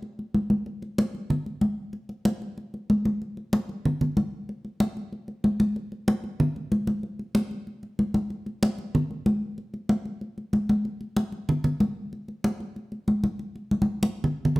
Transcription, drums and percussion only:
0.02 high conga
0.19 high conga
0.34 high conga
0.50 high conga
0.66 high conga
0.82 high conga
0.98 high conga
1.15 high conga
1.30 high conga, low conga
1.46 high conga
1.61 high conga
1.93 high conga
2.09 high conga
2.25 high conga
2.42 high conga
2.58 high conga
2.74 high conga
2.90 high conga
3.05 high conga
3.22 high conga
3.37 high conga
3.53 high conga
3.69 high conga
3.85 high conga, low conga
4.01 high conga, low conga
4.17 high conga
4.49 high conga
4.65 high conga
4.80 high conga
4.97 high conga
5.12 high conga
5.28 high conga
5.44 high conga
5.60 high conga
5.76 high conga
5.92 high conga
6.08 high conga
6.24 high conga
6.40 high conga, low conga
6.56 high conga
6.72 high conga
6.87 high conga
7.03 high conga
7.19 high conga
7.35 high conga
7.51 high conga
7.67 high conga
7.83 high conga
7.99 high conga
8.14 high conga
8.30 high conga
8.46 high conga
8.63 high conga
8.78 high conga
8.95 high conga, low conga
9.11 high conga
9.26 high conga
9.58 high conga
9.74 high conga
9.89 high conga
10.05 high conga
10.21 high conga
10.38 high conga
10.53 high conga
10.69 high conga
10.85 high conga
11.01 high conga
11.17 high conga
11.32 high conga
11.49 high conga, low conga
11.64 high conga, low conga
11.80 high conga
12.13 high conga
12.28 high conga
12.44 high conga
12.60 high conga
12.76 high conga
12.92 high conga
13.08 high conga
13.24 high conga
13.39 high conga
13.56 high conga
13.71 high conga
13.82 high conga
14.03 high conga
14.24 low conga
14.45 low conga
14.56 low conga

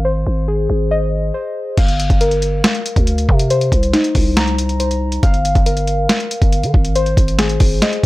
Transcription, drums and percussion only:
1.77 kick, closed hi-hat, crash
1.88 closed hi-hat
2.00 closed hi-hat
2.10 kick, closed hi-hat
2.21 closed hi-hat
2.31 closed hi-hat
2.42 closed hi-hat
2.64 snare, closed hi-hat
2.75 closed hi-hat
2.86 closed hi-hat
2.96 kick, closed hi-hat
3.07 closed hi-hat
3.18 closed hi-hat
3.29 kick
3.39 closed hi-hat
3.50 closed hi-hat
3.61 closed hi-hat
3.72 kick, closed hi-hat
3.83 closed hi-hat
3.93 snare, closed hi-hat
4.04 closed hi-hat
4.15 kick, open hi-hat
4.37 snare, closed hi-hat
4.47 closed hi-hat
4.58 closed hi-hat
4.69 closed hi-hat
4.80 closed hi-hat
4.91 closed hi-hat
5.12 closed hi-hat
5.23 kick, closed hi-hat
5.34 closed hi-hat
5.45 closed hi-hat
5.55 kick, closed hi-hat
5.66 closed hi-hat
5.77 closed hi-hat
5.87 closed hi-hat
6.09 snare, closed hi-hat
6.20 closed hi-hat
6.31 closed hi-hat
6.42 kick, closed hi-hat
6.53 closed hi-hat
6.63 closed hi-hat
6.74 kick
6.85 closed hi-hat
6.96 closed hi-hat
7.06 closed hi-hat
7.17 kick, closed hi-hat
7.28 closed hi-hat
7.39 snare, closed hi-hat
7.49 closed hi-hat
7.60 kick, open hi-hat
7.82 snare, closed hi-hat
7.93 closed hi-hat

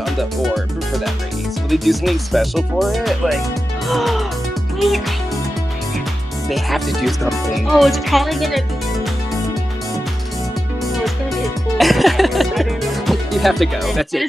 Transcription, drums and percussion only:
0.06 kick, snare, clap, closed hi-hat, tambourine
0.19 closed hi-hat
0.31 open hi-hat, tambourine
0.44 closed hi-hat
0.56 kick, closed hi-hat, tambourine
0.69 closed hi-hat, mid tom, high conga
0.81 snare, open hi-hat, tambourine
0.94 snare, closed hi-hat, tambourine
1.06 kick, snare, clap, closed hi-hat, tambourine
1.19 snare, closed hi-hat, tambourine
1.31 open hi-hat, tambourine, high conga
1.44 closed hi-hat
1.56 kick, snare, closed hi-hat, tambourine
1.69 snare, clap, closed hi-hat, tambourine
1.81 snare, open hi-hat, tambourine
1.94 kick, snare, closed hi-hat, mid tom, tambourine, high conga
2.06 kick, snare, clap, closed hi-hat, tambourine
2.13 snare, tambourine
2.19 snare, closed hi-hat, high tom, tambourine
2.25 snare, tambourine
2.31 open hi-hat, mid tom
2.44 closed hi-hat, mid tom, tambourine
2.56 kick, closed hi-hat, tambourine
2.69 high conga
2.81 open hi-hat, tambourine
2.94 closed hi-hat
3.06 kick, snare, clap, closed hi-hat, tambourine
3.31 open hi-hat, tambourine, high conga
3.44 closed hi-hat
3.56 kick, closed hi-hat, tambourine
3.81 open hi-hat, mid tom, tambourine
3.94 closed hi-hat, high conga
4.06 kick, snare, clap, closed hi-hat, tambourine
4.19 closed hi-hat
4.31 open hi-hat, tambourine
4.44 closed hi-hat
4.56 kick, closed hi-hat, tambourine
4.69 closed hi-hat, mid tom, high conga
4.81 open hi-hat, tambourine
4.95 closed hi-hat
5.06 kick, snare, clap, closed hi-hat, open hi-hat
5.31 open hi-hat, tambourine, high conga
5.44 closed hi-hat
5.56 kick, closed hi-hat, tambourine
5.70 clap
5.81 open hi-hat, tambourine
5.94 closed hi-hat, mid tom, high conga
6.06 kick, snare, clap, closed hi-hat, tambourine
6.19 closed hi-hat
6.31 snare, open hi-hat, tambourine
6.44 closed hi-hat
6.56 kick, closed hi-hat, tambourine
6.70 high conga
6.81 open hi-hat, tambourine
6.94 closed hi-hat
7.06 kick, snare, clap, closed hi-hat, tambourine
7.31 open hi-hat, tambourine, high conga
7.44 closed hi-hat
7.56 kick, closed hi-hat, tambourine
7.81 open hi-hat, mid tom, tambourine
7.94 closed hi-hat, high conga
8.06 kick, snare, clap, closed hi-hat, tambourine
8.19 closed hi-hat
8.31 open hi-hat, tambourine
8.44 closed hi-hat
8.56 kick, closed hi-hat, tambourine
8.69 closed hi-hat, mid tom, high conga
8.81 open hi-hat, tambourine
8.94 closed hi-hat
9.06 kick, snare, clap, closed hi-hat, open hi-hat
9.31 open hi-hat, tambourine, high conga
9.44 closed hi-hat
9.56 kick, closed hi-hat, tambourine
9.70 clap
9.81 open hi-hat, tambourine
9.94 closed hi-hat, mid tom, high conga
10.06 kick, snare, clap, closed hi-hat, tambourine
10.13 snare, tambourine
10.19 snare, closed hi-hat, tambourine
10.25 snare, tambourine
10.31 snare, open hi-hat, tambourine
10.44 closed hi-hat
10.56 kick, closed hi-hat, tambourine
10.69 high conga
10.81 open hi-hat, tambourine
10.94 closed hi-hat
11.06 kick, snare, clap, closed hi-hat, tambourine
11.31 open hi-hat, tambourine, high conga
11.44 closed hi-hat
11.56 kick, closed hi-hat, tambourine
11.81 open hi-hat, mid tom, tambourine
11.94 closed hi-hat, high conga
12.06 kick, snare, clap, closed hi-hat, tambourine
12.19 closed hi-hat
12.31 open hi-hat, tambourine
12.44 closed hi-hat
12.56 kick, closed hi-hat, tambourine
12.69 closed hi-hat, mid tom, high conga
12.81 open hi-hat, tambourine
12.94 closed hi-hat
13.06 kick, snare, clap, closed hi-hat, open hi-hat
13.31 open hi-hat, tambourine, high conga
13.44 closed hi-hat
13.56 kick, closed hi-hat, tambourine
13.70 clap
13.81 open hi-hat, tambourine
13.94 closed hi-hat, mid tom, high conga

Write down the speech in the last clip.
on the orb for that race? Will they do something special for it? Like, wait, I didn't. I never. They have to do something. Oh, it's probably gonna be Oh, it's gonna be a cool. I don't know. you have to go. It. That's it.